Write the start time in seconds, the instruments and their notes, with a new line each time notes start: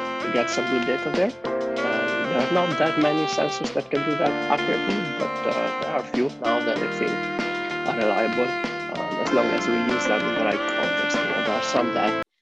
Already playing: fingered electric bass F1, grand piano F3 A3 C4 C5, tenor saxophone C4
0.05 closed hi-hat
0.20 fingered electric bass F1, tenor saxophone E4, closed hi-hat
0.36 closed hi-hat
0.51 tenor saxophone F4, closed hi-hat
0.67 closed hi-hat
0.83 fingered electric bass F1, kick, closed hi-hat
0.98 closed hi-hat
1.14 fingered electric bass F1, snare
1.29 closed hi-hat
1.44 fingered electric bass C2, grand piano C3 A#3 E4 G4 C5, kick, closed hi-hat
1.61 closed hi-hat
1.76 tenor saxophone D4, closed hi-hat
1.92 closed hi-hat
2.08 fingered electric bass C2, closed hi-hat
2.24 tenor saxophone C4, closed hi-hat
2.39 fingered electric bass C2, snare
2.55 closed hi-hat
2.70 fingered electric bass C2, tenor saxophone E4, closed hi-hat
2.86 closed hi-hat
3.01 tenor saxophone G4, kick, closed hi-hat
3.17 closed hi-hat
3.32 fingered electric bass C2, kick, closed hi-hat
3.49 closed hi-hat
3.64 fingered electric bass C2, snare
3.80 closed hi-hat
3.95 fingered electric bass C2, tenor saxophone E4, kick, closed hi-hat
4.10 closed hi-hat
4.25 fingered electric bass D2, grand piano D3 A#3 D4 F4 D5, tenor saxophone F4, kick, closed hi-hat
4.42 closed hi-hat
4.57 fingered electric bass D2, tenor saxophone F4, closed hi-hat
4.73 closed hi-hat
4.88 fingered electric bass D2, snare
5.05 closed hi-hat
5.20 fingered electric bass D2, tenor saxophone C4, closed hi-hat
5.36 closed hi-hat
5.51 closed hi-hat
5.67 closed hi-hat
5.82 fingered electric bass D2, kick, closed hi-hat
5.99 closed hi-hat
6.13 fingered electric bass D2, snare
6.29 closed hi-hat
6.45 fingered electric bass C2, grand piano A#3 D4 F4 D5, tenor saxophone D4, closed hi-hat
6.60 closed hi-hat
6.75 fingered electric bass D#2, grand piano D#3 G3 D#4 F4 A#4, tenor saxophone F4, closed hi-hat
6.92 closed hi-hat
7.07 fingered electric bass D#2, closed hi-hat
7.23 closed hi-hat
7.39 fingered electric bass D#2, tenor saxophone F4, snare
7.55 closed hi-hat
7.70 fingered electric bass D#2, tenor saxophone F4, closed hi-hat
7.86 closed hi-hat
8.01 kick, closed hi-hat
8.17 closed hi-hat
8.32 fingered electric bass D#2, kick, closed hi-hat
8.49 closed hi-hat
8.64 fingered electric bass D#2, snare
8.80 closed hi-hat
8.95 fingered electric bass D#2, tenor saxophone D#4, kick, closed hi-hat
9.11 closed hi-hat
9.25 fingered electric bass F2, analog synth pad D3 F3 A3 C4 D4, grand piano A3 D4 F4 C5, horn section F4 A4 C5, tenor saxophone F4, kick, crash
9.43 muted clean electric guitar stroke
9.58 fingered electric bass F2, clean electric guitar G3, horn section D4 F4 A4, kick, closed hi-hat
9.74 clean electric guitar A3
9.89 fingered electric bass F2, horn section D4 F4 A4, tenor saxophone D4, snare, closed hi-hat, tambourine
10.05 clean electric guitar C4
10.20 fingered electric bass F2, horn section C4 D4 F4, muted clean electric guitar stroke, kick, closed hi-hat
10.36 clean electric guitar D4
10.52 horn section C4 E4 G4, tenor saxophone D4, kick, closed hi-hat
10.83 fingered electric bass F2, clean electric guitar C4, closed hi-hat
10.98 closed hi-hat
11.14 fingered electric bass F2, horn section C4 D4 F4, muted clean electric guitar stroke, snare, closed hi-hat, tambourine
11.30 clean electric guitar A3
11.45 fingered electric bass G1, clean electric guitar A3, tenor saxophone C4, open hi-hat
11.75 fingered electric bass A1, grand piano A2 A3 C4 E4 C5, analog synth pad C3 E3 E4 A4, clean electric guitar C4, tenor saxophone E4, kick, closed hi-hat
12.07 fingered electric bass A1, clean electric guitar A3, closed hi-hat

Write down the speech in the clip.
to get some good data there. Um, there are not that many sensors that can do that accurately, but uh, there are a few now that I think are reliable um, as long as we use them in the right context. You know, there are some that